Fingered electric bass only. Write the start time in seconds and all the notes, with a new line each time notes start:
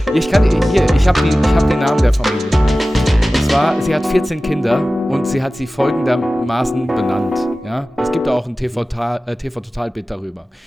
0.35 A1
0.77 F#1
0.89 F#1
1.16 D2
2.53 D2
2.95 B1
3.07 A1
3.35 D2